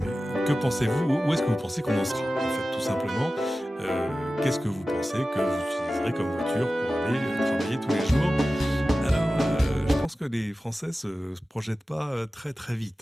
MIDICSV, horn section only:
0, 0, Header, 1, 2, 480
1, 0, Start_track
1, 0, Tempo, 502092
1, 54, Time_signature, 4, 2, 24, 8
1, 9610, End_track
2, 0, Start_track
2, 0, Title_t, "Horn section"
2, 0, Program_c, 0, 61
2, 59, Note_on_c, 0, 59, 109
2, 59, Note_on_c, 0, 66, 80
2, 59, Note_on_c, 0, 71, 118
2, 63, Note_on_c, 0, 62, 81
2, 826, Note_off_c, 0, 59, 0
2, 826, Note_off_c, 0, 71, 0
2, 838, Note_on_c, 0, 59, 95
2, 838, Note_on_c, 0, 71, 103
2, 984, Note_off_c, 0, 66, 0
2, 986, Note_off_c, 0, 62, 0
2, 1012, Note_off_c, 0, 59, 0
2, 1012, Note_off_c, 0, 71, 0
2, 1028, Note_on_c, 0, 71, 88
2, 1029, Note_on_c, 0, 66, 85
2, 1032, Note_on_c, 0, 62, 95
2, 1032, Note_on_c, 0, 74, 103
2, 1474, Note_off_c, 0, 62, 0
2, 1474, Note_off_c, 0, 74, 0
2, 1801, Note_on_c, 0, 61, 108
2, 1801, Note_on_c, 0, 73, 117
2, 1948, Note_off_c, 0, 71, 0
2, 1949, Note_off_c, 0, 66, 0
2, 1975, Note_off_c, 0, 61, 0
2, 1975, Note_off_c, 0, 73, 0
2, 1990, Note_on_c, 0, 64, 90
2, 1996, Note_on_c, 0, 67, 90
2, 1997, Note_on_c, 0, 60, 98
2, 1997, Note_on_c, 0, 72, 106
2, 2263, Note_off_c, 0, 64, 0
2, 2266, Note_off_c, 0, 67, 0
2, 2271, Note_off_c, 0, 60, 0
2, 2271, Note_off_c, 0, 72, 0
2, 2274, Note_on_c, 0, 64, 94
2, 2277, Note_on_c, 0, 67, 86
2, 2282, Note_on_c, 0, 60, 107
2, 2282, Note_on_c, 0, 72, 117
2, 2723, Note_off_c, 0, 60, 0
2, 2723, Note_off_c, 0, 72, 0
2, 2749, Note_on_c, 0, 59, 98
2, 2749, Note_on_c, 0, 71, 107
2, 2927, Note_off_c, 0, 59, 0
2, 2927, Note_off_c, 0, 71, 0
2, 2929, Note_off_c, 0, 64, 0
2, 2934, Note_off_c, 0, 67, 0
2, 2938, Note_on_c, 0, 59, 112
2, 2938, Note_on_c, 0, 71, 122
2, 2940, Note_on_c, 0, 64, 88
2, 2946, Note_on_c, 0, 67, 80
2, 3208, Note_off_c, 0, 59, 0
2, 3208, Note_off_c, 0, 71, 0
2, 3233, Note_on_c, 0, 57, 81
2, 3233, Note_on_c, 0, 69, 88
2, 3411, Note_off_c, 0, 57, 0
2, 3411, Note_off_c, 0, 69, 0
2, 3420, Note_off_c, 0, 64, 0
2, 3420, Note_off_c, 0, 67, 0
2, 3432, Note_on_c, 0, 55, 75
2, 3432, Note_on_c, 0, 64, 63
2, 3432, Note_on_c, 0, 67, 81
2, 3434, Note_on_c, 0, 59, 65
2, 3874, Note_off_c, 0, 64, 0
2, 3875, Note_off_c, 0, 59, 0
2, 3905, Note_on_c, 0, 64, 72
2, 3907, Note_off_c, 0, 55, 0
2, 3907, Note_off_c, 0, 67, 0
2, 3907, Note_on_c, 0, 65, 68
2, 3910, Note_on_c, 0, 57, 83
2, 3910, Note_on_c, 0, 69, 91
2, 4386, Note_off_c, 0, 57, 0
2, 4386, Note_off_c, 0, 69, 0
2, 4685, Note_on_c, 0, 57, 75
2, 4685, Note_on_c, 0, 69, 81
2, 4824, Note_off_c, 0, 64, 0
2, 4826, Note_off_c, 0, 65, 0
2, 4852, Note_off_c, 0, 57, 0
2, 4852, Note_off_c, 0, 69, 0
2, 4860, Note_on_c, 0, 65, 88
2, 4864, Note_on_c, 0, 69, 86
2, 4870, Note_on_c, 0, 62, 104
2, 4870, Note_on_c, 0, 74, 113
2, 5632, Note_off_c, 0, 62, 0
2, 5632, Note_off_c, 0, 74, 0
2, 5644, Note_on_c, 0, 61, 100
2, 5644, Note_on_c, 0, 73, 108
2, 5781, Note_off_c, 0, 65, 0
2, 5783, Note_off_c, 0, 69, 0
2, 5828, Note_off_c, 0, 61, 0
2, 5828, Note_off_c, 0, 73, 0
2, 5833, Note_on_c, 0, 68, 70
2, 5854, Note_on_c, 0, 61, 96
2, 5854, Note_on_c, 0, 73, 105
2, 6105, Note_off_c, 0, 61, 0
2, 6105, Note_off_c, 0, 73, 0
2, 6122, Note_off_c, 0, 68, 0
2, 6133, Note_on_c, 0, 68, 83
2, 6134, Note_on_c, 0, 62, 82
2, 6147, Note_on_c, 0, 59, 110
2, 6147, Note_on_c, 0, 71, 119
2, 6753, Note_off_c, 0, 62, 0
2, 6753, Note_off_c, 0, 68, 0
2, 6792, Note_on_c, 0, 64, 84
2, 6796, Note_on_c, 0, 67, 83
2, 6798, Note_off_c, 0, 59, 0
2, 6798, Note_off_c, 0, 71, 0
2, 6811, Note_on_c, 0, 61, 104
2, 6811, Note_on_c, 0, 73, 113
2, 7272, Note_off_c, 0, 64, 0
2, 7273, Note_off_c, 0, 61, 0
2, 7273, Note_off_c, 0, 73, 0
2, 7281, Note_on_c, 0, 61, 69
2, 7283, Note_on_c, 0, 64, 69
2, 7299, Note_on_c, 0, 57, 88
2, 7299, Note_on_c, 0, 69, 96
2, 7706, Note_off_c, 0, 67, 0
2, 7715, Note_off_c, 0, 61, 0
2, 7716, Note_off_c, 0, 64, 0
2, 7729, Note_off_c, 0, 57, 0
2, 7729, Note_off_c, 0, 69, 0
2, 7740, Note_on_c, 0, 69, 93
2, 7741, Note_on_c, 0, 66, 82
2, 7762, Note_on_c, 0, 61, 108
2, 7762, Note_on_c, 0, 73, 117
2, 8476, Note_off_c, 0, 61, 0
2, 8476, Note_off_c, 0, 73, 0
2, 8523, Note_on_c, 0, 61, 97
2, 8523, Note_on_c, 0, 73, 106
2, 8658, Note_off_c, 0, 66, 0
2, 8658, Note_off_c, 0, 69, 0
2, 8683, Note_off_c, 0, 61, 0
2, 8683, Note_off_c, 0, 73, 0
2, 8695, Note_on_c, 0, 73, 97
2, 8697, Note_on_c, 0, 69, 94
2, 8703, Note_on_c, 0, 64, 106
2, 8703, Note_on_c, 0, 76, 115
2, 9177, Note_off_c, 0, 64, 0
2, 9177, Note_off_c, 0, 76, 0
2, 9460, Note_on_c, 0, 62, 105
2, 9460, Note_on_c, 0, 74, 114
2, 9610, Note_off_c, 0, 62, 0
2, 9610, Note_off_c, 0, 69, 0
2, 9610, Note_off_c, 0, 73, 0
2, 9610, Note_off_c, 0, 74, 0
2, 9610, End_track
0, 0, End_of_file